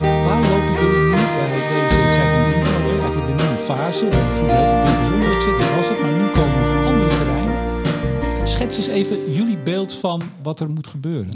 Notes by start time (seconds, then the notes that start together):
Already playing: D#2 D#3 G3 A#3 D#4 G4 A#4 G5 D#6
0.04 D#4 G4, tambourine
0.24 A#3, tambourine
0.41 G3 A#3 D#4 G4, snare, ride, tambourine
0.62 G4
0.77 D#3 D#4 G4 A#4, tambourine
0.81 A#3 G4
0.98 A#3, tambourine
1.13 G3 A#3 D#4 F4 A#4, snare, ride
1.18 D#4 G4, tambourine
1.35 A#3
1.50 D#4 G4, ride
1.54 A#3 D#4
1.73 G4
1.90 D#2 D#3 G3 A#3 D#4 G4, kick, ride, tambourine
2.10 A#3, tambourine
2.28 D#4, tambourine
2.47 A#3, tambourine
2.61 G3 A#3 C4 D#4, snare, ride, tambourine
2.66 D#4 G4
2.84 G4
2.99 D#3 A#3 D#4 G4, tambourine
3.21 A#3
3.38 G3 A#3 D#4 G4, snare, ride, tambourine
3.58 A#3
3.75 A#3 D#4 G4, ride
3.95 G4
4.04 G#3 C4
4.11 A#1 A#2 D3 F3 A#3 D4 F4 A#4 F5 D6, kick, ride, tambourine
4.31 A#3, tambourine
4.49 D4 F4, tambourine
4.69 A#3, tambourine
4.86 F3 A#3 D4 A#4, snare, ride, tambourine
5.07 F4
5.22 F3 G4 A#4, tambourine
5.26 F4
5.43 A#3, tambourine
5.59 F3 A#3 D4 F4 A#4, snare, ride, tambourine
5.80 A#3
5.96 F3 A#3 D4 F4 A#4, ride
6.17 F4
6.34 A#1 A#2 D3 F3 A#3 D4 F4 A#4, kick, ride, tambourine
6.54 A#3
6.73 D4
6.91 A#3
7.08 F3 A#3 D4 A#4, snare, ride, tambourine
7.28 F4
7.46 F3 A#3 D4 F4 A#4
7.65 A#3, tambourine
7.84 F3 A#3 D4 A#4, snare, ride, tambourine
8.03 C2 A#3
8.21 A#1 F3 A#3 D4 A#4, ride, tambourine
8.40 G#1 F4
8.59 G2 D3 G3 C4 D4 G4
9.34 G3 C4 D4 G4